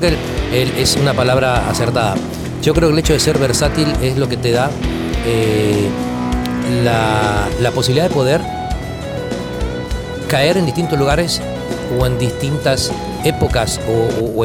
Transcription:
0.07 0.35 E1 medium
0.07 0.36 E2 medium
0.07 0.37 B2 medium
0.07 0.37 E3 loud
0.07 kick loud
0.07 ride medium
0.37 0.65 G1 medium
0.37 0.66 G2 medium
0.37 0.66 D3 loud
0.37 0.66 G3 loud
0.37 kick loud
0.37 ride medium
0.66 0.94 E1 loud
0.66 0.95 E2 medium
0.66 0.96 B2 medium
0.66 0.96 E3 loud
0.66 ride medium
0.95 1.24 G1 loud
0.95 1.25 G2 loud
0.95 1.25 D3 medium
0.95 1.25 G3 loud
0.95 snare loud
0.95 ride loud
1.26 1.54 E1 medium
1.26 1.50 E2 medium
1.26 1.50 B2 medium
1.26 ride medium
1.55 1.83 E1 loud
1.55 1.84 E2 loud
1.55 1.84 B2 medium
1.55 1.85 E3 loud
1.55 kick loud
1.55 ride loud
1.85 2.13 E1 medium
1.85 2.09 E2 medium
1.85 2.09 B2 medium
1.85 ride medium
2.14 2.42 E1 medium
2.14 2.39 E2 medium
2.14 2.39 B2 medium
2.14 snare loud
2.14 ride medium
2.32 snare soft
2.45 2.72 E1 medium
2.45 2.69 E2 medium
2.45 2.69 B2 medium
2.45 ride medium
2.75 3.02 E1 medium
2.75 2.99 E2 medium
2.75 2.99 B2 medium
2.75 kick medium
2.75 ride medium
3.05 3.60 E1 loud
3.05 3.64 E2 medium
3.05 3.63 B2 loud
3.05 3.63 E3 medium
3.05 kick loud
3.05 ride medium
3.35 snare loud
3.35 ride medium
3.64 3.92 A1 loud
3.64 3.93 A2 medium
3.64 3.93 E3 medium
3.64 3.93 A3 medium
3.64 kick loud
3.64 ride medium
3.93 4.22 E1 medium
3.93 4.17 E2 medium
3.93 4.18 B2 medium
3.93 kick loud
3.93 ride loud
4.23 4.51 E1 medium
4.23 4.47 E2 medium
4.23 4.48 B2 medium
4.23 ride medium
4.53 4.81 E1 medium
4.53 4.77 E2 medium
4.53 4.77 B2 medium
4.53 snare loud
4.53 ride medium
4.70 snare soft
4.82 5.11 E1 loud
4.82 5.11 E2 loud
4.82 5.11 B2 loud
4.82 5.12 E3 loud
4.82 kick loud
4.82 ride medium
5.12 5.41 A#1 medium
5.12 5.41 A#2 medium
5.12 5.41 F3 medium
5.12 5.42 A#3 loud
5.12 kick loud
5.12 ride loud
5.41 6.87 B1 medium
5.41 6.90 B2 medium
5.41 6.90 F#3 medium
5.41 6.91 B3 loud
5.41 ride medium
5.73 snare loud
5.73 ride loud
6.03 ride medium
6.32 kick loud
6.32 ride loud
6.62 6.77 C#5 medium
6.62 ride medium
6.81 7.24 B4 loud
6.91 7.47 E1 medium
6.91 7.51 E2 medium
6.91 7.51 B2 medium
6.91 7.51 E3 medium
6.91 high tom medium
7.08 mid tom medium
7.23 8.15 B4 loud
7.23 snare loud
7.37 kick medium
7.51 7.77 E1 medium
7.51 kick loud
7.51 crash medium
7.79 8.06 E1 medium
7.79 closed hi-hat medium
8.09 8.36 B1 medium
8.09 8.42 G#5 loud
8.09 snare loud
8.09 closed hi-hat medium
8.39 8.66 E1 medium
8.39 closed hi-hat medium
8.44 8.73 F#5 medium
8.70 8.97 E1 medium
8.70 9.03 E5 medium
8.70 kick loud
8.70 closed hi-hat medium
9.01 9.27 E1 medium
9.01 9.17 C#5 medium
9.01 closed hi-hat medium
9.17 9.60 B4 medium
9.30 9.82 B1 medium
9.30 snare loud
9.30 closed hi-hat medium
9.61 10.53 B4 medium
9.61 kick loud
9.61 closed hi-hat medium
9.91 10.17 E1 medium
9.91 kick loud
9.91 closed hi-hat medium
10.20 10.46 E1 medium
10.20 closed hi-hat medium
10.50 10.76 E1 medium
10.50 10.78 G#5 loud
10.50 snare loud
10.50 closed hi-hat medium
10.79 11.05 E2 medium
10.79 11.11 F#5 loud
10.79 closed hi-hat medium
11.10 11.62 B1 medium
11.10 11.41 E5 medium
11.10 kick loud
11.10 closed hi-hat loud
11.40 11.56 C#5 medium
11.40 closed hi-hat medium
11.56 11.99 B4 medium
11.68 11.95 B1 medium
11.68 snare loud
11.68 closed hi-hat medium
12.00 12.26 B1 medium
12.00 12.92 B4 loud
12.00 kick loud
12.00 closed hi-hat medium
12.29 12.55 E1 medium
12.29 closed hi-hat medium
12.59 12.85 E1 medium
12.59 closed hi-hat medium
12.89 13.15 B1 medium
12.89 13.20 G#5 loud
12.89 snare loud
12.89 closed hi-hat medium
13.19 13.45 E1 medium
13.19 13.48 F#5 medium
13.19 closed hi-hat medium
13.49 13.76 E1 loud
13.49 13.76 E5 loud
13.49 kick loud
13.49 closed hi-hat medium
13.77 14.05 E1 medium
13.77 13.94 C#5 medium
13.77 closed hi-hat medium
13.94 14.21 B4 medium
14.08 14.21 B1 medium
14.08 snare loud
14.08 closed hi-hat medium

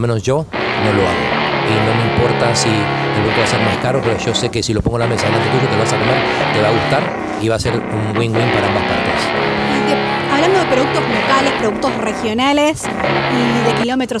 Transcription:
0.54 1.27 B0 medium
0.54 1.30 B1 medium
1.31 1.50 D1 medium
1.31 1.51 D2 loud
1.51 3.22 C#1 medium
1.51 3.25 C#2 medium
3.25 3.72 B0 medium
3.25 3.73 B1 loud
3.75 4.02 B0 medium
3.75 4.02 B1 medium
4.03 4.42 B0 medium
4.03 4.36 B1 medium
5.01 5.20 B0 medium
5.01 5.21 B1 medium
5.21 5.95 C#1 loud
5.21 5.97 C#2 medium
5.99 6.37 B0 medium
5.99 6.38 B1 loud
6.39 6.93 D1 medium
6.39 6.95 D2 loud
6.97 7.34 B0 medium
6.97 7.29 B1 medium
7.65 8.11 B0 medium
7.65 8.07 B1 medium
8.14 muted fingered electric bass stroke soft
8.14 muted distorted electric guitar stroke medium
8.34 9.08 B0 loud
8.34 9.11 B1 loud
9.11 9.31 D1 medium
9.11 9.31 D2 medium
9.32 11.04 C#1 medium
9.32 11.07 C#2 loud
11.08 11.54 B0 medium
11.08 11.55 B1 medium
11.57 11.84 B0 medium
11.57 11.85 B1 medium
11.85 12.23 B0 medium
11.85 12.18 B1 medium
12.82 13.02 B0 medium
12.82 13.04 B1 medium
13.03 13.76 C#1 loud
13.03 13.79 C#2 medium
13.80 13.84 D1 loud

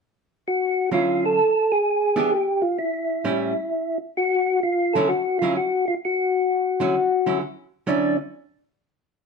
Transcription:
0.48 0.90 F#4 medium
0.92 1.38 D3 soft
0.92 1.38 F#3 soft
0.92 1.38 C#4 soft
0.92 1.38 E4 medium
0.92 1.24 F4 medium
1.26 1.72 A4 loud
1.72 2.34 G#4 medium
2.16 2.30 E3 medium
2.16 2.30 B3 medium
2.16 2.30 D4 medium
2.16 2.30 G4 medium
2.32 2.63 G4 medium
2.62 2.78 F4 medium
2.79 3.98 E4 medium
3.24 3.52 A2 soft
3.24 3.52 G3 medium
3.24 3.52 C#4 medium
3.24 3.53 E4 medium
4.17 4.60 F#4 medium
4.63 4.95 F4 medium
4.93 5.09 D3 medium
4.93 5.09 F#3 medium
4.93 5.09 C#4 medium
4.93 5.09 E4 medium
4.93 5.08 A4 medium
5.09 5.38 F#4 medium
5.39 5.55 D3 medium
5.39 5.55 F#3 medium
5.39 5.56 C#4 medium
5.39 5.56 E4 medium
5.39 5.54 F4 medium
5.57 5.85 F#4 medium
5.88 5.95 F4 medium
6.05 7.39 F#4 medium
6.80 6.94 D3 medium
6.80 6.94 F#3 medium
6.80 6.94 C#4 medium
6.80 6.94 E4 medium
7.26 7.40 D3 medium
7.26 7.41 F#3 soft
7.26 7.40 C#4 medium
7.26 7.41 E4 medium
7.87 8.16 D3 medium
7.87 8.15 F#3 medium
7.87 8.16 C#4 medium
7.87 8.17 D4 medium
7.87 8.16 E4 medium

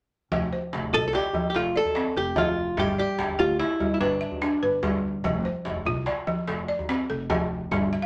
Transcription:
0.32 0.51 F1 loud
0.32 0.73 F3 medium
0.32 djembe slap medium
0.32 djembe bass medium
0.42 djembe tone medium
0.53 1.14 C5 medium
0.73 0.95 F1 medium
0.73 djembe slap medium
0.83 djembe slap soft
0.83 djembe bass soft
0.93 1.12 C2 medium
0.93 1.34 F4 medium
0.93 1.06 A4 medium
0.93 djembe slap soft
0.93 djembe tone medium
1.08 1.14 A4 medium
1.13 1.49 G4 medium
1.13 1.74 D5 medium
1.13 djembe slap medium
1.33 1.75 F3 medium
1.33 djembe tone medium
1.33 djembe bass medium
1.50 1.55 G4 medium
1.54 1.74 F1 medium
1.54 1.76 F4 medium
1.54 2.16 A4 medium
1.54 djembe slap medium
1.65 djembe slap soft
1.76 2.17 A4 loud
1.76 2.37 D5 medium
1.85 djembe tone medium
1.85 djembe bass soft
1.95 2.37 C4 medium
1.95 djembe slap medium
2.16 2.74 F1 medium
2.16 2.38 G4 medium
2.16 2.78 A4 medium
2.16 djembe slap soft
2.26 djembe slap soft
2.36 2.78 F3 medium
2.36 2.80 F4 medium
2.36 djembe slap medium
2.36 djembe tone medium
2.36 djembe bass medium
2.77 2.97 G1 loud
2.77 3.19 G3 medium
2.77 2.98 G4 medium
2.77 djembe slap medium
2.77 djembe bass medium
2.87 djembe tone soft
2.98 3.41 G4 medium
2.98 3.60 D5 medium
3.18 3.41 G1 medium
3.18 djembe slap medium
3.29 djembe slap soft
3.29 djembe bass medium
3.39 3.58 D2 medium
3.39 3.59 F4 medium
3.39 3.80 G4 medium
3.39 djembe slap soft
3.39 djembe tone medium
3.59 3.93 E4 medium
3.59 4.20 E5 medium
3.59 djembe slap medium
3.80 4.22 G3 medium
3.80 djembe tone medium
3.80 djembe bass medium
3.94 4.00 E4 medium
4.01 4.20 G1 medium
4.01 4.79 D4 medium
4.01 4.61 B4 medium
4.01 djembe slap medium
4.11 djembe slap soft
4.21 4.83 E5 medium
4.32 djembe tone soft
4.32 djembe bass soft
4.42 4.83 D4 medium
4.42 djembe slap medium
4.62 5.20 G1 medium
4.62 5.24 B4 medium
4.62 djembe slap soft
4.73 djembe slap soft
4.83 5.24 G3 medium
4.83 djembe slap medium
4.83 djembe tone medium
4.83 djembe bass medium
5.24 5.44 F1 medium
5.24 5.66 F3 medium
5.24 djembe slap medium
5.24 djembe bass medium
5.34 djembe tone soft
5.45 6.07 C5 medium
5.65 5.88 F1 medium
5.65 djembe slap medium
5.75 djembe slap soft
5.75 djembe bass soft
5.85 6.05 C2 medium
5.85 6.27 F4 medium
5.85 djembe slap soft
5.85 djembe tone medium
6.06 6.67 D5 medium
6.06 djembe slap medium
6.27 6.68 F3 medium
6.27 djembe tone medium
6.47 6.67 F1 medium
6.47 7.08 A4 medium
6.47 djembe slap medium
6.58 djembe slap soft
6.68 7.30 D5 medium
6.79 djembe tone medium
6.79 djembe bass medium
6.89 7.30 C4 medium
6.89 djembe slap medium
7.10 7.67 F1 medium
7.10 7.71 A4 medium
7.10 djembe slap soft
7.20 djembe slap soft
7.30 7.71 F3 medium
7.30 djembe slap medium
7.30 djembe tone medium
7.30 djembe bass medium
7.71 7.90 G1 loud
7.71 8.05 G3 medium
7.71 djembe slap medium
7.71 djembe bass medium
7.82 djembe slap soft
7.82 djembe tone soft
7.93 8.05 E5 medium

